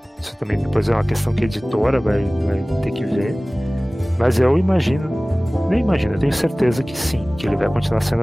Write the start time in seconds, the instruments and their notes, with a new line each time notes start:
0.51 slap bass G1, tine electric piano D3 G3 C4 F4, string machine F4 D5 G5, closed hi-hat
0.96 closed hi-hat
1.38 snare, closed hi-hat
1.62 tine electric piano C3 G3 B3 E4, closed hi-hat
1.82 slap bass C2, string machine E4 B4, closed hi-hat
2.06 slap bass C2, tine electric piano C3 G3 B3 E4
2.25 slap bass E2, closed hi-hat
2.68 slap bass G1, tine electric piano C3 G3 B3 E4, closed hi-hat
3.12 snare, closed hi-hat
3.56 slap bass C2, closed hi-hat
3.99 slap bass F2, string machine A4 B5, closed hi-hat
4.43 closed hi-hat
4.87 snare, closed hi-hat
5.10 tine electric piano B2 G3 A3 E4, closed hi-hat
5.30 slap bass F2, closed hi-hat
5.53 slap bass F2, tine electric piano D3 F3 C4 E4
5.73 slap bass D2, string machine F3 D5 E5 A5, closed hi-hat
6.17 slap bass A1, closed hi-hat
6.60 snare, closed hi-hat
7.04 slap bass D2, closed hi-hat
7.47 slap bass G1, tine electric piano D3 G3 C4 F4, string machine G5, closed hi-hat
7.91 closed hi-hat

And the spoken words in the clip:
Isso também depois é uma questão que a editora vai, vai ter que ver. Mas eu imagino, nem imagino, eu tenho certeza que sim, que ele vai continuar sendo